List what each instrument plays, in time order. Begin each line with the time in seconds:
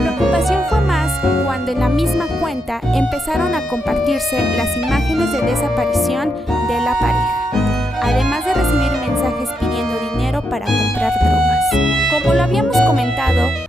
Already playing: nylon-string guitar G#3 B3 D#4 A#4, trumpet B3, violin D#5
0.17 upright bass C#2, nylon-string guitar C#3 F3 G#3 F4 A#4, trumpet A#3, violin C#5
0.45 trumpet D#4, violin F#5
0.68 upright bass C#2, nylon-string guitar F3 G#3 F4, trumpet C#4, violin F5
0.72 nylon-string guitar A#4
1.23 nylon-string guitar F#2 C#3 F#3 A#3 C#4 F#4, upright bass F#2
1.74 upright bass A#1, nylon-string guitar F3 G#3 D4 F4, violin D5
2.04 nylon-string guitar F3 G#3 D4 F4, violin D#5
2.29 upright bass D#2, nylon-string guitar D#3 A#3 D#4 F#4
2.82 upright bass A#1, nylon-string guitar D#3 A#3 D#4 F#4, violin F#5
3.11 violin F5
3.32 upright bass D#2, nylon-string guitar D#3 B3 D#4 F#4, violin D#5
3.83 upright bass D#2, nylon-string guitar D#3 B3 D#4 F#4, violin D5
4.11 violin D#5
4.37 nylon-string guitar F2 C3 D#3 A3 D#4 F4, upright bass F2
4.83 violin A5
4.87 upright bass B1, nylon-string guitar D#3 A3 D#4 F4, violin G5
5.15 nylon-string guitar D#3 A3 D#4 F4, violin F5
5.39 upright bass A#1, nylon-string guitar A#2 F3 A#3 D4 F4, trumpet A#3, violin D5
5.48 trumpet G#3, violin B4
5.55 trumpet A#3, violin D5
5.94 upright bass F2, nylon-string guitar F3 A#3 D4 F4
6.23 nylon-string guitar F3 A#3 D4 F4
6.47 upright bass D#2, nylon-string guitar D#3 A#3 D#4 F#4, trumpet F#4, violin A#5
7.00 upright bass A#1, nylon-string guitar D#3 A#3 D#4 F#4
7.52 upright bass G#1, nylon-string guitar G#2 D#3 G#3 B3 D#4 G#4, trumpet B3, violin D#5
7.92 trumpet D#4, violin F#5
8.03 upright bass A1, nylon-string guitar G#3 B3 D#4 G#4, trumpet D#4, violin G#5
8.10 trumpet D#4, violin F#5
8.19 trumpet F4, violin G#5
8.43 trumpet D#4, violin F#5
8.54 upright bass A#1, nylon-string guitar A#2 F3 A#3 D4 F4, trumpet D4, violin F5
8.94 trumpet B3, violin D#5
9.05 upright bass D2, nylon-string guitar F3 A#3 D4 F4, trumpet A#3, violin D5
9.47 trumpet D4, violin F5
9.58 upright bass D#2, nylon-string guitar D#3, trumpet A#3, violin D#5
9.62 nylon-string guitar A#3 D#4 F#4
10.14 upright bass A#1, nylon-string guitar D#3 A#3 D#4 F#4
10.43 nylon-string guitar D#3 A#3 D#4 F#4
10.66 upright bass G#1, nylon-string guitar G#2 D#3 G#3 B3 D#4 G#4, violin G#5
10.96 violin F#5
11.21 upright bass D#2, nylon-string guitar G#3 B3 D#4 G#4
11.71 upright bass C#2, nylon-string guitar C#3 G#3 C#4 E4 G#4, violin E5
12.23 upright bass B1, nylon-string guitar G#3 C#4 E4 G#4, violin C#5
12.51 nylon-string guitar G#3 C#4 E4 G#4
12.73 upright bass A#1, nylon-string guitar A#2 A#3 C#4 E4 A#4, violin F#5
12.96 violin F#5
13.03 violin E5
13.25 upright bass E2, nylon-string guitar A#3 C#4 E4 A#4
13.55 violin D#5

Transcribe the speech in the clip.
preocupación fue más cuando en la misma cuenta empezaron a compartirse las imágenes de desaparición de la pareja, además de recibir mensajes pidiendo dinero para comprar drogas. Como lo habíamos comentado,